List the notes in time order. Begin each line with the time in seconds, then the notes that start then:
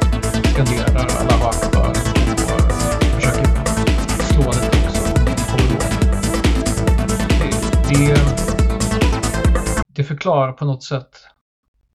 Already playing: E3 E4 A4 E5
0.01 A3 A4, kick, cross-stick, closed hi-hat, maracas
0.12 A1 A3 B3, closed hi-hat
0.23 A1 A3, open hi-hat, maracas
0.34 A1 A3, cross-stick, maracas
0.44 A3 E4, kick, snare, closed hi-hat, maracas
0.55 G1 A3, cross-stick, closed hi-hat
0.66 A1 A3, open hi-hat, maracas
0.77 A1 A3 E4, closed hi-hat, maracas
0.87 kick, cross-stick, closed hi-hat, maracas
0.98 A1 C4, closed hi-hat
1.09 A1 B3, cross-stick, open hi-hat, maracas
1.19 A1, closed hi-hat, maracas
1.30 A3, kick, snare, closed hi-hat, maracas
1.41 E1 B3, cross-stick, closed hi-hat
1.52 E1, open hi-hat, maracas
1.62 E1 A3, cross-stick, maracas
1.73 A3 B4, kick, closed hi-hat, maracas
1.84 A1 E4, closed hi-hat
1.95 A1 A3 E4, cross-stick, open hi-hat, maracas
2.05 A1 A3 E4, closed hi-hat, maracas
2.16 C5, kick, cross-stick, snare, closed hi-hat, maracas
2.27 A2 C4 E4, closed hi-hat
2.37 A1 B3 E4, open hi-hat, maracas
2.48 A1 D5, cross-stick, closed hi-hat, maracas
2.59 A3, kick, closed hi-hat, maracas
2.70 G1 B3, cross-stick, open hi-hat
2.79 A1, open hi-hat, maracas
2.91 A1 A3, closed hi-hat, maracas
3.02 A3, kick, cross-stick, snare, closed hi-hat, maracas
3.12 A1, closed hi-hat
3.23 A1 A3, cross-stick, open hi-hat, maracas
3.34 A1 B3, closed hi-hat, maracas
3.44 G3 A3 A4, kick, cross-stick, closed hi-hat, maracas
3.55 A1 A3, closed hi-hat
3.66 A1 A3, cross-stick, open hi-hat, maracas
3.77 A1 A3, maracas
3.87 E4, kick, snare, closed hi-hat, maracas
3.98 G1 A3 C4, cross-stick, closed hi-hat
4.08 A1 A3 B3 C4, open hi-hat, maracas
4.20 A1 C4 E4, cross-stick, closed hi-hat, maracas
4.29 A3, kick, closed hi-hat, maracas
4.41 A1 B3, closed hi-hat
4.52 A1, cross-stick, open hi-hat, maracas
4.62 A1 A3, maracas
4.73 A3, kick, cross-stick, snare, closed hi-hat, maracas
4.84 E1, closed hi-hat
4.95 E1 A3, open hi-hat, maracas
5.05 E1 A3, cross-stick, closed hi-hat, maracas
5.16 B4, kick, closed hi-hat, maracas
5.27 A1 A3 C4 E4, cross-stick, closed hi-hat
5.37 A1 A3 B3 E4, open hi-hat, maracas
5.48 A1 E4, closed hi-hat, maracas
5.59 A3 G4, kick, cross-stick, snare, closed hi-hat, maracas
5.70 A2 B3 E4, closed hi-hat
5.80 A1 A3 E4, cross-stick, open hi-hat, maracas
5.91 A1 A3 E4, maracas
6.02 A3, kick, closed hi-hat, maracas
6.12 G1, cross-stick, open hi-hat
6.23 A1 A3, open hi-hat, maracas
6.34 A1 A3, cross-stick, maracas
6.45 kick, snare, closed hi-hat, maracas
6.55 A1 C4, closed hi-hat
6.66 A1 B3, cross-stick, open hi-hat, maracas
6.77 A1, closed hi-hat, maracas
6.87 A3 A4, kick, cross-stick, closed hi-hat, maracas
6.98 A1 A3 B3, closed hi-hat
7.09 A1 A3, open hi-hat, maracas
7.20 A1 A3, cross-stick, closed hi-hat, maracas
7.30 A3 E4, kick, snare, closed hi-hat, maracas
7.41 G1 A3, cross-stick, closed hi-hat
7.52 A1 A3, open hi-hat, maracas
7.62 A1 A3 E4, closed hi-hat, maracas
7.73 kick, cross-stick, closed hi-hat, maracas
7.84 A1 C4, closed hi-hat
7.94 A1 B3, cross-stick, open hi-hat, maracas
8.05 A1, closed hi-hat, maracas
8.16 A3, kick, snare, closed hi-hat, maracas
8.27 E1 B3, cross-stick, closed hi-hat
8.37 E1, open hi-hat, maracas
8.48 E1 A3, cross-stick, maracas
8.59 A3 A4, kick, closed hi-hat, maracas
8.70 A1 A3, closed hi-hat
8.80 A1 A3, cross-stick, open hi-hat, maracas
8.91 A1 A3, closed hi-hat, maracas
9.02 B4, kick, cross-stick, snare, closed hi-hat, maracas
9.12 A2 A3 C4, closed hi-hat
9.23 A1 A3 B3, open hi-hat, maracas
9.34 A1 C5, cross-stick, closed hi-hat, maracas
9.44 A3, kick, closed hi-hat, maracas
9.55 G1 B3, cross-stick, open hi-hat
9.66 A1, open hi-hat, maracas
9.77 A1 A3, closed hi-hat, maracas